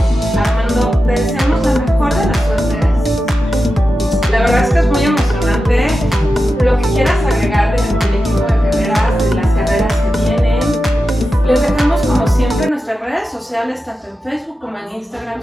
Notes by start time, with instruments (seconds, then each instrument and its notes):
0.00 detuned saw bass A1, analog synth pad E3 A3 C4 G4, soft synth lead E5
0.11 synth pluck A3, high conga
0.22 synth pluck A3, open hi-hat
0.34 detuned saw bass G1, synth pluck A3, closed hi-hat, low conga
0.46 synth pluck E4, kick, clap, closed hi-hat
0.58 synth pluck A3
0.69 detuned saw bass A1, synth pluck A3, soft synth lead D5, open hi-hat, high conga
0.81 synth pluck A3, closed hi-hat, low conga
0.93 detuned saw bass A1, synth pluck E4, kick, closed hi-hat
1.05 synth pluck A3, high conga
1.16 detuned saw bass A1, synth pluck D4, open hi-hat
1.29 synth pluck A3, closed hi-hat
1.40 synth pluck D4, soft synth lead C5, kick, clap, closed hi-hat
1.52 detuned saw bass A1, synth pluck A3, cross-stick
1.64 synth pluck C4, open hi-hat
1.76 synth pluck A3, cross-stick, closed hi-hat, high conga
1.87 detuned saw bass A1, synth pluck E4, analog synth pad A4, soft synth lead E5, kick, closed hi-hat
1.99 synth pluck A3, high conga
2.11 synth pluck A3, open hi-hat
2.23 detuned saw bass G1, synth pluck A3, closed hi-hat, low conga
2.35 synth pluck E4, soft synth lead D5, kick, clap, closed hi-hat
2.47 synth pluck A3
2.58 detuned saw bass A1, synth pluck A3, cross-stick, open hi-hat, high conga
2.70 synth pluck A3, closed hi-hat
2.82 detuned saw bass A1, synth pluck E4, kick, closed hi-hat
2.94 synth pluck A3, high conga
3.05 detuned saw bass A1, synth pluck D4, open hi-hat
3.18 synth pluck A3, closed hi-hat
3.29 synth pluck D4, kick, clap, closed hi-hat
3.41 detuned saw bass A1, synth pluck A3
3.53 synth pluck C4, cross-stick, open hi-hat
3.65 synth pluck A3, closed hi-hat, high conga
3.76 detuned saw bass A1, analog synth pad D3 G3 B3 G4, synth pluck G4, soft synth lead D5, kick, closed hi-hat
3.89 synth pluck G3, high conga
4.00 synth pluck G3, open hi-hat
4.12 detuned saw bass G1, synth pluck G3, closed hi-hat, low conga
4.24 synth pluck G4, kick, clap, closed hi-hat
4.36 synth pluck G3
4.47 detuned saw bass A1, synth pluck G3, soft synth lead B4, open hi-hat, high conga
4.59 synth pluck G3, closed hi-hat, low conga
4.71 detuned saw bass A1, synth pluck G4, kick, closed hi-hat
4.83 synth pluck G3, high conga
4.94 detuned saw bass A1, synth pluck F4, open hi-hat
5.07 synth pluck G3, closed hi-hat
5.18 synth pluck F4, soft synth lead B4, kick, clap, closed hi-hat
5.30 detuned saw bass A1, synth pluck G3, cross-stick
5.42 synth pluck E4, open hi-hat
5.54 synth pluck G3, cross-stick, closed hi-hat, high conga
5.65 detuned saw bass A1, soft synth lead A4, analog synth pad A4, synth pluck B4, kick, closed hi-hat
5.78 synth pluck D4, high conga
5.89 synth pluck D4, clap, open hi-hat
6.01 detuned saw bass G1, synth pluck D4, closed hi-hat, low conga
6.13 soft synth lead G4, synth pluck B4, kick, clap, closed hi-hat
6.25 synth pluck D4
6.36 detuned saw bass A1, synth pluck D4, cross-stick, open hi-hat, high conga
6.48 synth pluck D4, closed hi-hat
6.60 detuned saw bass G1, synth pluck B4, kick, closed hi-hat
6.72 synth pluck D4, high conga
6.83 detuned saw bass A1, synth pluck A4, open hi-hat
6.96 synth pluck D4, closed hi-hat
7.07 synth pluck F4, kick, clap, closed hi-hat
7.19 detuned saw bass A1, synth pluck D4
7.31 synth pluck E4, cross-stick, open hi-hat
7.43 synth pluck D4, closed hi-hat, high conga
7.54 detuned saw bass A1, analog synth pad E3 A3 C4 G4, synth pluck E4, soft synth lead E5, kick, closed hi-hat
7.66 synth pluck A3, high conga
7.78 synth pluck A3, open hi-hat
7.90 detuned saw bass G1, synth pluck A3, closed hi-hat, low conga
8.02 synth pluck E4, kick, clap, closed hi-hat
8.14 synth pluck A3
8.24 detuned saw bass A1, synth pluck A3, soft synth lead D5, open hi-hat, high conga
8.36 synth pluck A3, closed hi-hat, low conga
8.49 detuned saw bass A1, synth pluck E4, kick, closed hi-hat
8.60 synth pluck A3, high conga
8.72 detuned saw bass A1, synth pluck D4, open hi-hat
8.85 synth pluck A3, closed hi-hat
8.96 synth pluck D4, soft synth lead C5, kick, clap, closed hi-hat
9.08 detuned saw bass A1, synth pluck A3, cross-stick
9.20 synth pluck C4, open hi-hat
9.31 synth pluck A3, cross-stick, closed hi-hat, high conga
9.43 detuned saw bass A1, synth pluck E4, analog synth pad A4, soft synth lead E5, kick, closed hi-hat
9.55 synth pluck A3, high conga
9.67 synth pluck A3, open hi-hat
9.79 detuned saw bass G1, synth pluck A3, closed hi-hat, low conga
9.90 synth pluck E4, soft synth lead D5, kick, clap, closed hi-hat
10.03 synth pluck A3
10.14 detuned saw bass A1, synth pluck A3, cross-stick, open hi-hat, high conga
10.26 synth pluck A3, closed hi-hat
10.38 detuned saw bass A1, synth pluck E4, kick, closed hi-hat
10.50 synth pluck A3, high conga
10.61 detuned saw bass A1, synth pluck D4, open hi-hat
10.74 synth pluck A3, closed hi-hat
10.85 synth pluck D4, kick, clap, closed hi-hat
10.97 detuned saw bass A1, synth pluck A3
11.09 synth pluck C4, cross-stick, open hi-hat
11.21 synth pluck A3, closed hi-hat, high conga
11.32 detuned saw bass A1, analog synth pad D3 G3 B3 G4, synth pluck B4, soft synth lead D5, kick, closed hi-hat
11.44 synth pluck D4, high conga
11.56 synth pluck D4, open hi-hat
11.68 detuned saw bass G1, synth pluck D4, closed hi-hat, low conga
11.79 synth pluck B4, kick, clap, closed hi-hat
11.92 synth pluck D4
12.03 detuned saw bass A1, synth pluck D4, soft synth lead B4, open hi-hat, high conga
12.15 synth pluck D4, closed hi-hat, low conga
12.27 detuned saw bass A1, synth pluck B4, kick, closed hi-hat
12.39 synth pluck D4, high conga
12.50 detuned saw bass A1, synth pluck A4, open hi-hat
12.63 synth pluck D4, closed hi-hat